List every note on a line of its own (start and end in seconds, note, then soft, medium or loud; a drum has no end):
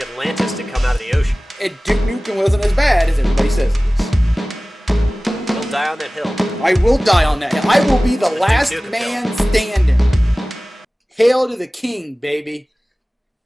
0.01 ride medium
0.25 snare soft
0.38 snare loud
0.38 ride medium
0.75 0.95 E1 medium
0.75 open hi-hat medium
1.13 1.33 E1 loud
1.13 kick loud
1.13 ride medium
1.50 ride medium
1.88 2.08 E1 medium
1.88 snare loud
1.88 ride medium
2.25 ride medium
2.48 kick medium
2.63 4.01 E1 loud
2.63 ride medium
3.00 ride medium
3.24 snare soft
3.38 snare loud
3.38 ride medium
3.60 ride soft
3.75 ride medium
3.99 snare medium
4.13 4.33 A1 medium
4.13 kick loud
4.13 ride medium
4.37 snare soft
4.50 ride medium
4.88 5.07 A1 medium
4.88 snare loud
4.88 ride medium
5.25 snare loud
5.25 ride medium
5.47 snare loud
5.47 ride medium
5.62 ride medium
5.85 ride soft
6.00 ride medium
6.25 snare soft
6.38 snare loud
6.38 ride medium
6.75 6.95 E1 medium
6.75 kick medium
6.75 ride medium
7.00 snare soft
7.13 7.33 E1 medium
7.13 kick loud
7.13 ride medium
7.51 snare medium
7.51 ride medium
7.62 snare medium
7.62 ride medium
7.73 snare medium
7.73 ride medium
7.81 snare medium
7.81 ride medium
7.88 8.08 E1 medium
7.88 snare loud
7.88 ride medium
8.26 ride medium
8.48 kick medium
8.64 ride medium
9.01 ride medium
9.25 snare soft
9.38 9.58 E1 medium
9.38 snare loud
9.38 ride medium
9.61 ride soft
9.76 10.10 B1 loud
9.76 ride medium
10.00 snare soft
10.13 10.33 A1 medium
10.13 kick medium
10.13 ride medium
10.37 snare soft
10.51 ride medium